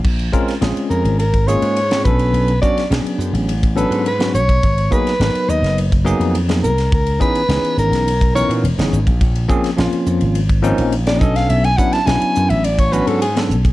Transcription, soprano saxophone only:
X:1
M:4/4
L:1/16
Q:1/4=105
K:Bbphr
V:1 name="Soprano saxophone"
z6 B2 B2 d4 =B2- | =B2 =d2 z6 B2 B2 ^c2- | ^c2 _c4 e2 z6 B2 | B2 c4 B4 d2 z4 |
z12 z =d e f | =e a ^f =a _a3 e =d ^c =B =A _A2 z2 |]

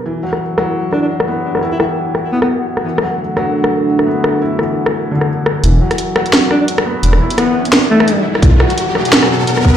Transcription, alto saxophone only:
X:1
M:4/4
L:1/16
Q:"Swing 16ths" 1/4=172
K:Em
V:1 name="Alto saxophone"
z8 z2 D D z4 | z3 E E z4 z B, B, z4 | z16 | z16 |
z8 z2 D D z4 | z4 B,3 z3 A,4 z2 | z16 |]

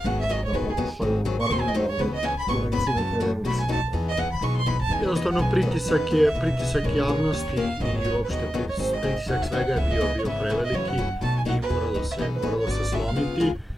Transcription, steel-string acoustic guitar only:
X:1
M:4/4
L:1/8
Q:"Swing" 1/4=247
K:E
V:1 name="Steel-string acoustic guitar"
[D,F,B,DG] z [D,F,B,DG] z [D,F,B,DG] z [D,F,B,DG] z | [D,F,^B,DG] z [D,F,B,DG] z [D,F,B,DG] z [D,F,B,DG] z | [C,E,B,CG] z [C,E,B,CG] z [C,E,B,CG] z [C,E,B,CG] z | [C,E,A,CF] z [C,E,A,CF] z [B,,F,A,DF] z [B,,F,A,DF] z |
[E,B,DG] z [E,B,DG] z [E,B,DG] z [E,B,DG] z | [E,B,DG] z [E,B,DG] z [E,B,DG] z [E,B,DG] z | [E,B,DG] z [E,B,DG] z [E,B,DG] z [E,B,DG] z | [E,G,CG^A] z [E,G,CGA] z [D,^A,C=GA] z [D,A,CGA] z |
[D,F,B,DG] z [D,F,B,DG] z [D,F,B,DG] z [D,F,B,DG] z | [D,F,^B,DG] z [D,F,B,DG] z [D,F,B,DG] z [D,F,B,DG] z | [C,E,B,CG] z [C,E,B,CG] z [C,E,B,CG] z [C,E,B,CG] z | [C,E,A,CF] z [C,E,A,CF] z [B,,F,A,DF] z [B,,F,A,DF] z |
[E,B,DG] z [E,B,DG] z [E,B,DG] z [E,B,DG] z | [=D,F,B,FG] z [D,F,B,FG] z [C,G,B,^EG] z [C,G,B,EG] z |]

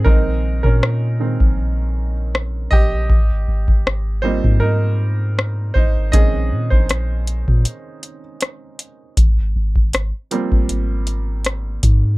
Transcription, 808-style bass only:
X:1
M:4/4
L:1/16
Q:"Swing 16ths" 1/4=79
K:Ab
V:1 name="808-style bass" clef=bass
B,,,3 B,,4 B,,,6- B,,, B,,,2 | A,,,2 A,,, A,,,4 A,,6- A,, A,,,2 | B,,,2 B,, B,,,4 B,, z8 | A,,,2 A,,, A,,,2 z2 A,,,6- A,,, A,,2 |]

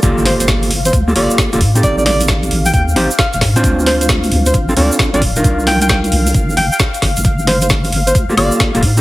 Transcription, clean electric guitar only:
X:1
M:4/4
L:1/16
Q:"Swing 16ths" 1/4=133
K:Gm
V:1 name="Clean electric guitar"
[B,FGA]6 z3 [B,FGA] [B,FGA]3 [B,FGA] z [CEGA]- | [CEGA]8- [CEGA]2 [CEGc] z4 [CDFc]- | [CDFc]8- [CDFc] [CDFA] [CDFA]3 [CDFA] z [DEFB]- | [DEFB]8- [DEFB]2 z6 |
z8 z [B,FGA] [B,FGA]3 [B,FGA] z [CE] |]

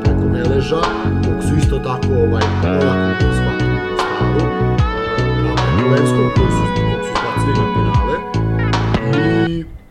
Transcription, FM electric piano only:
X:1
M:4/4
L:1/8
Q:1/4=76
K:F#dor
V:1 name="FM electric piano"
[F,A,CEG]3 [F,A,CEG]4- [F,A,CEG] | [F,B,CDA]3 [F,B,CDA]2 [F,B,CDA]3 | [F,A,B,CG]3 [F,A,B,CG]4- [F,A,B,CG] |]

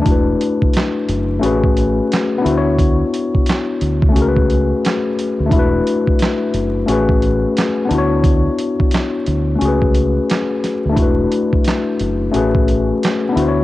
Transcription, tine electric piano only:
X:1
M:4/4
L:1/8
Q:"Swing 16ths" 1/4=88
K:A
V:1 name="Tine electric piano"
[A,DEFB]4 [A,CFGB]3 [B,DEF=c^c]- | [B,DEF=c^c]4 [A,CFG_B=B]4 | [A,DEFB]4 [A,CFGB]3 [B,DEFc]- | [B,DEFc]4 [A,CFGB]4 |
[A,DEFB]4 [A,CFGB]3 [B,DEF=c^c] |]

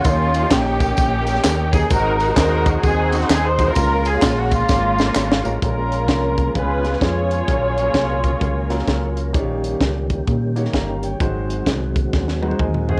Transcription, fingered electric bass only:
X:1
M:4/4
L:1/8
Q:"Swing" 1/4=129
K:Db
V:1 name="Fingered electric bass" clef=bass
E,,2 B,,,2 B,,,2 E,,2 | A,,,2 E,,2 E,,2 E,,2 | D,,2 B,,,2 A,,,2 A,,, =A,,, | B,,,2 C,,2 D,,2 F,,2 |
B,,,2 C,,2 D,,2 D,,2 | B,,,2 D,,2 B,,2 =G,,,2 | A,,,2 C,,2 E,,2 E,,2 |]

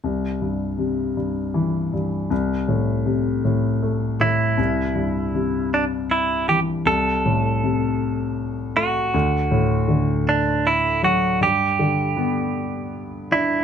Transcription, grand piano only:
X:1
M:6/8
L:1/8
Q:3/8=53
K:C
V:1 name="Grand piano" clef=bass
C,, G,, C, G,, E, G,, | C,, A,, C, A,, A, A,, | C,, G,, C,3 E, | C,, A,, C,3 A, |
D,, A,, D,3 ^F, | G,, D, B,3 D |]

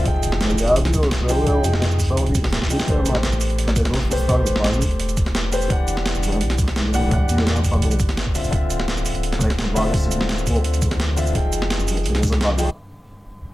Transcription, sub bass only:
X:1
M:4/4
L:1/16
Q:1/4=170
K:Am
V:1 name="Sub bass" clef=bass
F,,,8 C,,8 | z2 F,,6 C,,3 _E,,,3 z2 | A,,,12- A,,,2 B,,,2 | A,,,3 A,,,3 E,,,8- E,,,2 |
E,,,8 B,,,8 | z2 E,,6 B,,,2 G,,,4 z2 | D,,,12- D,,,2 E,,,2 | D,,,3 D,,,3 D,,8- D,,2 |
F,,,8 C,,8 |]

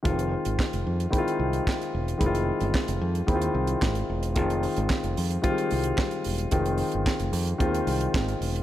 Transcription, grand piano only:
X:1
M:4/4
L:1/8
Q:1/4=111
K:Fdor
V:1 name="Grand piano"
[E,A,CF]3 z [E,A,C_F=F]3 z | [E,A,C_F=F]3 z [E,A,C_F=F]3 z | [E,A,CF]3 z [E,G,A,CF]3 z | [E,A,CF]3 z [E,A,CF]3 z |]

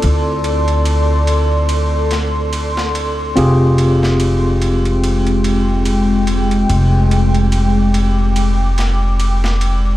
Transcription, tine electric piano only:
X:1
M:4/4
L:1/8
Q:"Swing 16ths" 1/4=72
K:Flyd
V:1 name="Tine electric piano"
[CEFA]8 | [CFG_A]8- | [CFG_A]8 |]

